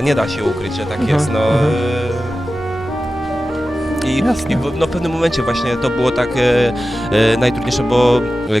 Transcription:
0.04 2.90 F#2 medium
0.04 2.85 F#3 medium
0.04 2.90 A#3 medium
0.04 0.31 C#4 medium
0.04 0.66 A#4 medium
0.04 2.86 A#4 medium
0.04 2.86 F5 medium
0.45 0.58 F#4 medium
0.66 0.79 C#4 medium
0.66 0.89 G#4 medium
0.86 1.28 F#4 medium
0.86 1.12 A#4 medium
1.27 1.40 C#4 medium
1.27 1.68 F4 medium
1.47 1.60 A#4 medium
1.66 1.93 C#4 medium
1.66 2.07 F#4 medium
2.08 2.45 F4 medium
2.08 2.21 A#4 medium
2.28 2.41 C#4 medium
2.48 2.90 F#4 medium
2.48 2.73 A#4 medium
2.88 5.72 D#2 medium
2.88 5.68 D#3 medium
2.88 3.01 D#4 medium
2.88 5.44 D#4 loud
2.88 5.68 G4 medium
2.88 3.51 G4 medium
2.88 8.47 D5 medium
3.08 3.21 G4 medium
3.29 3.55 D5 medium
3.49 3.69 A#4 medium
3.67 3.82 G4 medium
3.67 4.49 D5 medium
3.89 4.02 D4 medium
4.10 4.35 G4 medium
4.50 4.63 A#3 medium
4.70 4.83 G4 medium
4.90 5.16 A#3 medium
5.30 5.43 G4 medium
5.30 5.68 D5 medium
5.50 5.63 A#3 medium
5.71 8.47 A#1 medium
5.71 8.47 G#3 medium
5.71 5.96 A#3 medium
5.71 8.47 A#3 medium
5.71 8.47 D4 loud
5.71 6.36 A#4 loud
6.11 6.24 F4 medium
6.31 6.44 C4 medium
6.31 6.52 G#4 medium
6.52 6.78 G#3 medium
6.52 6.94 G4 medium
6.93 7.05 A#3 medium
6.93 7.35 F4 medium
7.12 7.25 G#4 medium
7.32 7.58 A#3 medium
7.32 7.74 G4 medium
7.72 8.12 G#4 medium
7.72 7.85 G#4 medium
7.92 8.05 A#3 medium
8.12 8.38 G#4 medium
8.12 8.47 A#4 medium

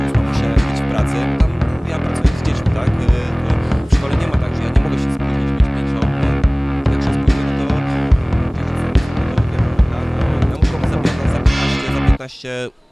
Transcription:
0.15 0.50 C#2 medium
0.15 floor tom medium
0.15 mid tom medium
0.35 floor tom medium
0.56 0.91 C#2 medium
0.56 kick loud
0.56 snare medium
0.98 1.34 C#2 medium
0.98 floor tom medium
1.40 1.75 E1 medium
1.40 kick loud
1.40 floor tom medium
1.61 floor tom medium
1.83 2.17 E1 medium
2.24 2.59 E1 medium
2.24 kick loud
2.24 snare medium
2.46 floor tom medium
2.66 3.02 E1 medium
2.66 floor tom medium
2.66 mid tom medium
2.87 floor tom medium
2.87 mid tom medium
3.08 3.78 E1 medium
3.08 kick medium
3.08 floor tom medium
3.50 floor tom medium
3.72 floor tom medium
3.92 4.27 E1 medium
3.92 kick medium
3.92 snare medium
4.13 floor tom medium
4.34 4.69 E1 medium
4.34 floor tom medium
4.76 5.11 C#2 medium
4.76 kick medium
4.76 floor tom medium
5.19 5.53 C#2 medium
5.60 5.95 C#2 medium
5.60 kick loud
6.02 6.37 C#2 medium
6.02 floor tom medium
6.23 floor tom medium
6.43 6.78 C#2 medium
6.43 kick loud
6.43 floor tom medium
6.86 7.20 C#2 medium
6.86 floor tom medium
6.86 mid tom medium
7.07 floor tom medium
7.28 7.62 C#2 medium
7.28 kick loud
7.28 snare medium
7.70 8.05 C#2 medium
7.70 floor tom medium
8.12 8.46 E1 medium
8.12 kick loud
8.12 floor tom medium
8.33 floor tom medium
8.54 8.88 E1 medium
8.95 9.30 E1 medium
8.95 kick loud
8.95 snare medium
9.17 floor tom medium
9.38 9.72 E1 medium
9.38 floor tom medium
9.38 mid tom medium
9.59 floor tom medium
9.59 mid tom medium
9.79 10.48 E1 medium
9.79 kick medium
9.79 floor tom medium
10.21 floor tom medium
10.42 floor tom medium
10.62 10.97 E1 medium
10.62 kick medium
10.62 snare medium
10.84 floor tom medium
11.05 11.39 E1 medium
11.05 snare medium
11.25 floor tom medium
11.46 11.73 C#2 medium
11.46 kick loud
11.46 crash loud
11.88 12.15 C#2 medium
12.08 kick medium

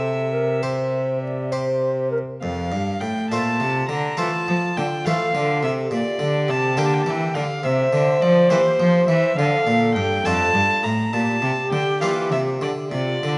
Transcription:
0.00 2.18 C3 medium
0.00 2.18 C3 soft
0.00 0.38 G4 soft
0.00 0.35 A4 medium
0.00 0.38 C5 soft
0.00 1.52 E5 medium
0.33 0.63 A#4 medium
0.62 1.27 G4 soft
0.62 1.21 C5 medium
0.62 1.27 C5 soft
1.22 1.53 D5 medium
1.52 2.17 G4 soft
1.52 2.11 C5 medium
1.52 2.17 C5 soft
2.11 2.18 A#4 medium
2.41 2.73 F2 medium
2.41 2.69 F2 soft
2.41 3.02 F5 medium
2.72 2.98 G2 medium
2.72 3.01 G2 medium
3.00 3.28 A2 soft
3.00 3.33 A2 medium
3.00 3.29 G5 medium
3.30 3.62 A#2 medium
3.30 3.58 A#2 soft
3.30 3.74 A3 soft
3.30 3.95 F4 soft
3.30 3.95 C5 soft
3.30 3.88 A5 medium
3.60 3.86 C3 medium
3.60 3.89 C3 medium
3.89 4.15 D3 soft
3.89 4.18 D3 medium
3.89 4.19 A#5 medium
4.17 4.44 E3 soft
4.17 4.27 E3 medium
4.17 4.60 A3 soft
4.17 4.81 F4 soft
4.17 5.08 F4 medium
4.17 4.81 C5 soft
4.17 4.78 A5 medium
4.48 4.74 F3 medium
4.48 4.57 F3 medium
4.77 5.03 D3 soft
4.77 4.86 D3 medium
4.77 5.06 G5 medium
5.05 5.14 E3 medium
5.05 5.32 E3 medium
5.05 5.27 A3 soft
5.05 5.68 F4 soft
5.05 5.93 A4 medium
5.05 5.68 C5 soft
5.05 5.63 F5 loud
5.34 5.65 D3 medium
5.34 5.60 D3 medium
5.63 5.89 C3 medium
5.63 5.91 C3 medium
5.63 5.71 E5 medium
5.91 6.17 A#2 medium
5.91 6.00 A#2 medium
5.91 7.63 G4 medium
5.91 6.51 D5 medium
6.19 6.46 D3 medium
6.19 6.51 D3 medium
6.48 6.75 C3 medium
6.48 6.79 C3 medium
6.48 6.80 A5 medium
6.77 7.03 D3 medium
6.77 7.06 D3 medium
6.77 7.39 A#3 soft
6.77 7.39 G4 soft
6.77 7.40 A#4 soft
6.77 6.87 G5 medium
6.85 6.95 A5 medium
6.93 7.03 G5 medium
7.02 7.11 A5 medium
7.06 7.32 E3 medium
7.06 7.35 E3 medium
7.06 7.36 G5 medium
7.34 7.61 D3 medium
7.34 7.43 D3 medium
7.34 7.66 F5 medium
7.63 7.89 C3 medium
7.63 7.92 C3 medium
7.63 9.34 C5 loud
7.63 8.23 E5 medium
7.93 8.18 D3 medium
7.93 8.21 D3 medium
8.21 8.50 F3 medium
8.21 8.48 F3 medium
8.21 8.51 D5 medium
8.49 8.76 E3 medium
8.49 8.60 E3 medium
8.49 9.13 A#3 medium
8.49 9.14 G4 medium
8.49 9.07 C5 medium
8.80 9.06 F3 medium
8.80 9.08 F3 medium
9.08 9.34 E3 medium
9.08 9.37 E3 medium
9.08 9.38 E5 medium
9.37 9.66 D3 medium
9.37 9.64 D3 medium
9.37 10.81 A4 loud
9.37 9.94 F5 loud
9.67 9.93 A#2 medium
9.67 9.97 A#2 medium
9.95 10.24 G2 medium
9.95 10.22 G2 medium
9.95 10.27 G5 loud
10.25 10.53 F2 medium
10.25 10.52 F2 medium
10.25 10.46 A3 soft
10.25 10.89 D4 soft
10.25 10.89 F4 soft
10.25 10.85 A5 loud
10.54 10.62 G2 medium
10.54 10.81 G2 medium
10.83 11.12 A2 medium
10.83 11.10 A2 medium
10.83 11.14 A#5 medium
11.12 11.41 A#2 medium
11.12 11.39 A#2 medium
11.12 12.88 G4 medium
11.12 11.71 A5 medium
11.42 11.50 C3 medium
11.42 11.69 C3 medium
11.71 11.79 D3 medium
11.71 11.99 D3 medium
11.71 12.00 G5 medium
12.01 12.29 E3 medium
12.01 12.33 E3 medium
12.01 12.67 A#3 soft
12.01 12.67 D4 soft
12.01 12.67 F4 medium
12.01 12.09 F5 medium
12.32 12.61 C3 medium
12.32 12.59 C3 medium
12.32 12.40 E5 medium
12.61 12.89 D3 medium
12.61 12.70 D3 medium
12.61 12.70 D5 medium
12.91 13.19 C3 medium
12.91 13.22 C3 medium
12.91 13.38 F4 medium
12.91 13.38 D5 medium
13.22 13.38 D3 medium
13.22 13.38 D3 soft

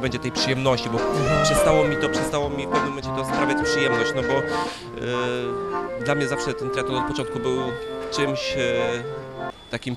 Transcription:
0.06 0.51 D#3 medium
0.06 kick medium
0.35 0.49 G3 medium
0.35 0.49 A#3 medium
0.35 0.50 D#4 medium
0.35 snare medium
0.66 1.10 A#2 medium
0.66 kick medium
0.82 snare soft
0.95 1.09 G3 medium
0.95 1.09 A#3 medium
0.95 1.09 D#4 medium
0.95 1.28 G4 medium
0.95 snare medium
1.00 1.30 A#2 medium
1.25 1.69 C3 medium
1.25 1.60 G3 medium
1.25 1.58 D#5 loud
1.25 kick medium
1.54 1.74 F3 medium
1.54 1.68 G3 medium
1.54 1.68 C4 medium
1.54 1.68 D#4 medium
1.54 1.73 D5 medium
1.54 snare medium
1.71 1.87 D#3 medium
1.71 1.87 C5 medium
1.84 2.28 G2 medium
1.84 2.29 D#3 medium
1.84 2.29 A#4 medium
1.84 kick medium
2.00 snare soft
2.11 2.25 G3 medium
2.11 2.26 C4 medium
2.11 2.26 D#4 medium
2.15 snare medium
2.42 2.86 F2 medium
2.42 kick medium
2.70 2.85 A3 medium
2.70 2.85 C4 medium
2.70 2.85 F4 medium
2.70 snare medium
3.00 3.44 C3 medium
3.00 kick medium
3.28 3.43 A3 medium
3.28 3.43 C4 medium
3.28 3.43 F4 medium
3.32 3.64 F2 medium
3.32 3.64 D4 medium
3.32 snare medium
3.59 4.04 A#2 medium
3.59 4.13 D3 medium
3.59 4.13 A#4 loud
3.59 kick medium
3.87 4.02 A#3 medium
3.87 4.02 D4 medium
3.87 4.02 F4 medium
3.92 snare medium
4.13 4.23 D#3 soft
4.13 4.22 C5 medium
4.19 4.64 F2 medium
4.19 4.66 D3 medium
4.19 4.65 A#4 medium
4.19 kick medium
4.19 snare soft
4.49 4.63 A#3 medium
4.49 4.63 D4 soft
4.49 4.63 F4 medium
4.49 snare medium
4.65 snare medium
4.80 5.25 A#2 soft
4.80 5.27 F4 medium
5.12 5.25 A#3 soft
5.12 5.25 D4 soft
5.12 5.25 F4 soft
5.25 5.40 A4 medium
5.40 5.87 F2 medium
5.40 5.83 G4 medium
5.71 5.85 A#3 soft
5.71 5.85 D4 soft
5.71 5.86 F4 soft
5.87 5.99 C5 medium
5.99 6.47 A#2 medium
5.99 6.47 A#4 medium
6.33 6.46 A#3 soft
6.33 6.47 D4 soft
6.33 6.47 F4 soft
6.45 6.63 A4 medium
6.62 7.08 F2 medium
6.62 6.92 G4 medium
6.91 7.06 A#3 medium
6.91 7.20 D4 medium
6.91 7.07 D4 soft
6.91 7.07 F4 medium
7.20 7.69 F2 medium
7.20 7.64 A4 medium
7.54 7.68 A3 soft
7.54 7.68 C4 soft
7.54 7.68 F4 soft
7.64 7.80 A#4 medium
7.78 8.24 A4 medium
7.84 8.30 C3 medium
8.13 8.28 A3 medium
8.13 8.28 C4 soft
8.13 8.28 F4 medium
8.25 8.43 D5 medium
8.42 8.91 F2 medium
8.42 8.90 C5 medium
8.76 8.90 A3 medium
8.76 8.90 C4 soft
8.76 8.91 F4 medium
8.89 9.03 A#4 medium
9.03 9.50 C3 medium
9.03 9.18 A4 medium
9.34 9.50 A3 soft
9.34 9.50 C4 soft
9.34 9.50 F4 medium
9.39 9.50 F4 soft

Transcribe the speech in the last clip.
będzie tej przyjemności, bo Mhm. przestało mi to, przestało mi w pewnym momencie to sprawiać przyjemność, no bo e, dla mnie zawsze ten triatlon od początku był czymś, e, takim